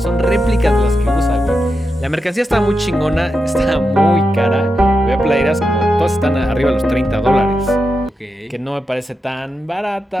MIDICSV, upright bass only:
0, 0, Header, 1, 2, 480
1, 0, Start_track
1, 0, Key_signature, -4, "major"
1, 0, Tempo, 413223
1, 993, Time_signature, 4, 2, 24, 8
1, 9394, End_track
2, 0, Start_track
2, 0, Title_t, "Upright bass"
2, 0, Program_c, 0, 32
2, 0, Note_on_c, 0, 34, 79
2, 466, Note_off_c, 0, 34, 0
2, 511, Note_on_c, 0, 34, 82
2, 1643, Note_off_c, 0, 34, 0
2, 1704, Note_on_c, 0, 39, 82
2, 2384, Note_off_c, 0, 39, 0
2, 2912, Note_on_c, 0, 32, 85
2, 3588, Note_off_c, 0, 32, 0
2, 3630, Note_on_c, 0, 39, 84
2, 4307, Note_off_c, 0, 39, 0
2, 4356, Note_on_c, 0, 43, 86
2, 5485, Note_off_c, 0, 43, 0
2, 5554, Note_on_c, 0, 36, 83
2, 6001, Note_off_c, 0, 36, 0
2, 6025, Note_on_c, 0, 40, 68
2, 6253, Note_off_c, 0, 40, 0
2, 6268, Note_on_c, 0, 41, 90
2, 7400, Note_off_c, 0, 41, 0
2, 7461, Note_on_c, 0, 36, 89
2, 8140, Note_off_c, 0, 36, 0
2, 8188, Note_on_c, 0, 31, 88
2, 9319, Note_off_c, 0, 31, 0
2, 9394, End_track
0, 0, End_of_file